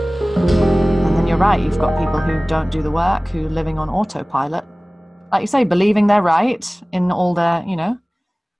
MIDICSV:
0, 0, Header, 1, 4, 480
1, 0, Start_track
1, 0, Key_signature, -4, "minor"
1, 0, Tempo, 1217039
1, 189, Time_signature, 4, 2, 24, 8
1, 3228, End_track
2, 0, Start_track
2, 0, Title_t, "Grand piano"
2, 0, Program_c, 0, 0
2, 0, Control_c, 0, 64, 127
2, 0, Note_on_c, 0, 56, 50
2, 0, Note_on_c, 0, 58, 42
2, 0, Note_on_c, 0, 61, 45
2, 0, Note_on_c, 0, 65, 57
2, 0, Note_on_c, 0, 70, 48
2, 0, Note_on_c, 0, 72, 49
2, 0, Note_on_c, 0, 73, 44
2, 0, Note_on_c, 0, 77, 42
2, 0, Note_on_c, 0, 80, 40
2, 43, Note_off_c, 0, 72, 0
2, 82, Note_on_c, 0, 68, 47
2, 108, Note_off_c, 0, 70, 0
2, 143, Note_on_c, 0, 41, 60
2, 169, Note_on_c, 0, 53, 55
2, 184, Note_off_c, 0, 56, 0
2, 190, Note_off_c, 0, 58, 0
2, 191, Note_on_c, 0, 56, 51
2, 193, Note_off_c, 0, 77, 0
2, 193, Control_c, 0, 64, 0
2, 194, Note_off_c, 0, 73, 0
2, 194, Note_off_c, 0, 80, 0
2, 198, Note_off_c, 0, 61, 0
2, 205, Note_off_c, 0, 65, 0
2, 218, Note_on_c, 0, 63, 55
2, 243, Note_on_c, 0, 67, 64
2, 244, Note_off_c, 0, 68, 0
2, 254, Control_c, 0, 64, 127
2, 677, Note_on_c, 0, 70, 37
2, 708, Note_on_c, 0, 75, 37
2, 740, Note_on_c, 0, 79, 34
2, 777, Note_on_c, 0, 82, 33
2, 814, Note_on_c, 0, 87, 33
2, 858, Note_on_c, 0, 91, 31
2, 903, Note_on_c, 0, 94, 27
2, 1510, Note_off_c, 0, 41, 0
2, 1536, Note_off_c, 0, 53, 0
2, 1559, Note_off_c, 0, 56, 0
2, 1585, Note_off_c, 0, 63, 0
2, 1610, Note_off_c, 0, 67, 0
2, 2029, Note_off_c, 0, 70, 0
2, 2060, Note_off_c, 0, 75, 0
2, 2091, Note_off_c, 0, 79, 0
2, 2128, Note_off_c, 0, 82, 0
2, 2166, Note_off_c, 0, 87, 0
2, 2209, Note_off_c, 0, 91, 0
2, 2255, Note_off_c, 0, 94, 0
2, 3096, Control_c, 0, 64, 0
2, 3228, End_track
3, 0, Start_track
3, 0, Title_t, "Upright bass"
3, 0, Program_c, 1, 32
3, 0, Note_on_c, 1, 37, 72
3, 172, Note_off_c, 1, 37, 0
3, 188, Note_on_c, 1, 29, 71
3, 1540, Note_off_c, 1, 29, 0
3, 3228, End_track
4, 0, Start_track
4, 0, Title_t, "Drums"
4, 188, Note_on_c, 9, 36, 43
4, 189, Note_on_c, 9, 51, 51
4, 228, Note_off_c, 9, 36, 0
4, 228, Note_off_c, 9, 51, 0
4, 3228, End_track
0, 0, End_of_file